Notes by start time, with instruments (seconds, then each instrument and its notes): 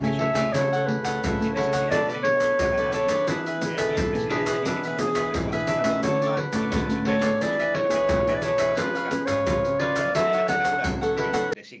Already playing: nylon-string guitar C#3
0.03 nylon-string guitar A3 E4 G#4, cavaquinho C#5 E5 G#5, pandeiro, shaker
0.17 cavaquinho A4 C#5, clarinet E5, pandeiro
0.22 cavaquinho E5 G#5
0.33 nylon-string guitar C#3 A3 E4 G#4, cavaquinho C#5 E5 G#5, pandeiro, shaker, surdo
0.53 nylon-string guitar C#3, cavaquinho E4 A4 C#5, clarinet C#5, pandeiro, shaker, surdo
0.57 cavaquinho F#5
0.73 cavaquinho A4 C#5 F#5, pandeiro, shaker
0.87 nylon-string guitar A3 E4 G#4, clarinet B4, muted cavaquinho stroke, pandeiro
1.02 nylon-string guitar C#3, cavaquinho C#5 F#5, pandeiro, shaker, surdo
1.06 cavaquinho A4
1.22 nylon-string guitar C#3, cavaquinho E4 A4, pandeiro, shaker, surdo
1.26 cavaquinho C#5 F#5
1.40 nylon-string guitar A3 E4 G#4, pandeiro, shaker
1.54 cavaquinho E4 A4 C#5 F#5, clarinet C#5, pandeiro
1.73 cavaquinho A4 C#5 F#5, pandeiro, shaker, surdo
1.90 nylon-string guitar B2 B3 D4 A4 C#5, cavaquinho D4 A4 B4, clarinet D5, pandeiro, shaker, surdo
1.95 cavaquinho D5
2.09 cavaquinho A4 B4 D5, pandeiro, shaker
2.23 nylon-string guitar D4 A4 C#5, clarinet C#5, muted cavaquinho stroke, pandeiro
2.40 cavaquinho A4 B4, pandeiro, shaker, surdo
2.59 nylon-string guitar B2 F#3, pandeiro, shaker, surdo
2.77 nylon-string guitar D4 A4 C#5, cavaquinho A4 B4 D5, pandeiro, shaker
2.92 cavaquinho D4 A4 B4 D5, clarinet C#5, pandeiro, shaker
3.08 nylon-string guitar D#3 B3 D4 G#4, cavaquinho A4 B4 D5, pandeiro, shaker, surdo
3.27 nylon-string guitar E3, cavaquinho D4 G#4 B4 E5, clarinet B4, pandeiro, shaker, surdo
3.46 cavaquinho G#4 B4 E5, pandeiro, shaker
3.61 nylon-string guitar B3 D4 G#4, muted cavaquinho stroke, pandeiro, shaker
3.78 nylon-string guitar B2, cavaquinho G#4 B4 E5, clarinet A4, pandeiro, shaker, surdo
3.95 nylon-string guitar B2 E3, cavaquinho D4 B4 E5, pandeiro, shaker, surdo
4.14 nylon-string guitar B3 D4 G#4, pandeiro, shaker
4.29 cavaquinho D4 G#4 B4 E5, clarinet G#4, pandeiro
4.46 cavaquinho G#4 B4 E5, pandeiro, shaker, surdo
4.65 nylon-string guitar B2 E3 B3 D4 G#4, cavaquinho D4 G#4 B4 E5, clarinet B4, pandeiro, shaker, surdo
4.83 cavaquinho G#4 B4 E5, pandeiro, shaker
4.99 nylon-string guitar B3 D4 G#4, clarinet G#4, muted cavaquinho stroke, pandeiro, shaker
5.15 cavaquinho G#4 B4 E5, pandeiro, shaker, surdo
5.34 nylon-string guitar B2 E3, pandeiro, shaker, surdo
5.52 nylon-string guitar B3 D4 G#4, cavaquinho G#4 B4 E5, pandeiro, shaker
5.67 cavaquinho D4 G#4 B4 E5, clarinet E5, pandeiro, shaker
5.83 nylon-string guitar E3 A3 C#4 F#4, cavaquinho G#4 B4 E5, pandeiro, shaker, surdo
6.03 nylon-string guitar D3, cavaquinho F#4 A4 C#5 D5, clarinet C#5, pandeiro, shaker, surdo
6.22 cavaquinho A4 C#5 D5, pandeiro, shaker
6.37 clarinet B4, muted cavaquinho stroke, pandeiro
6.52 nylon-string guitar A2 A3 C#4 F#4, cavaquinho A4 C#5 D5, pandeiro, shaker, surdo
6.71 nylon-string guitar A2 D3, cavaquinho F#4 A4 C#5 D5, pandeiro, shaker, surdo
6.89 nylon-string guitar A3 C#4 F#4, pandeiro, shaker
7.05 cavaquinho F#4 A4 C#5 D5, clarinet C#5, pandeiro
7.20 nylon-string guitar B3 D4 G#4, cavaquinho C#5 D5, pandeiro, shaker, surdo
7.24 cavaquinho A4
7.40 nylon-string guitar E3, cavaquinho D4 G#4 B4 E5, clarinet D5, pandeiro, shaker, surdo
7.59 cavaquinho G#4 B4 E5, pandeiro, shaker
7.75 clarinet C#5, muted cavaquinho stroke, pandeiro
7.89 nylon-string guitar B3 D4 G#4, cavaquinho E5, pandeiro, shaker, surdo
7.93 cavaquinho G#4 B4
8.08 nylon-string guitar B2 E3, pandeiro, shaker, surdo
8.26 nylon-string guitar B3 D4 G#4, cavaquinho B4 E5, pandeiro, shaker
8.30 cavaquinho G#4
8.36 clarinet D5
8.42 cavaquinho D4 G#4 B4 E5, clarinet C#5, pandeiro, shaker
8.58 nylon-string guitar E3, cavaquinho G#4 B4 E5, pandeiro, shaker, surdo
8.77 nylon-string guitar F3 B3 C#4 G#4, cavaquinho F4 B4 C#5 F5, clarinet B4, pandeiro, shaker, surdo
8.95 cavaquinho B4 C#5 F5, pandeiro, shaker
9.11 nylon-string guitar B3 C#4 G#4, muted cavaquinho stroke, pandeiro, shaker
9.26 nylon-string guitar G#2, cavaquinho B4 C#5 F5, clarinet C#5, pandeiro, shaker, surdo
9.46 nylon-string guitar C#3 F3, cavaquinho F4 B4 C#5, pandeiro, shaker, surdo
9.50 cavaquinho F5
9.64 nylon-string guitar B3 C#4 G#4, pandeiro, shaker
9.79 cavaquinho F4 B4 C#5 F5, clarinet D5, pandeiro
9.96 cavaquinho B4 C#5 F5, pandeiro, shaker, surdo
10.15 nylon-string guitar F#3 B3 E4 A4, cavaquinho E4 A4 C#5 F#5, clarinet E5, pandeiro, shaker, surdo
10.33 cavaquinho A4 C#5 F#5, pandeiro, shaker
10.48 nylon-string guitar B3 E4 A4, clarinet F#5, muted cavaquinho stroke, pandeiro, shaker, surdo
10.65 cavaquinho A4 C#5 F#5, pandeiro, shaker, surdo
10.84 nylon-string guitar C#3 F#3, pandeiro, shaker, surdo
11.01 nylon-string guitar B3 E4 A4, cavaquinho A4 C#5 F#5, pandeiro, shaker
11.16 cavaquinho E4 A4 C#5 F#5, clarinet B4, pandeiro
11.32 nylon-string guitar F#3 B3 D#4 A4, cavaquinho A4 C#5 F#5, pandeiro, shaker, surdo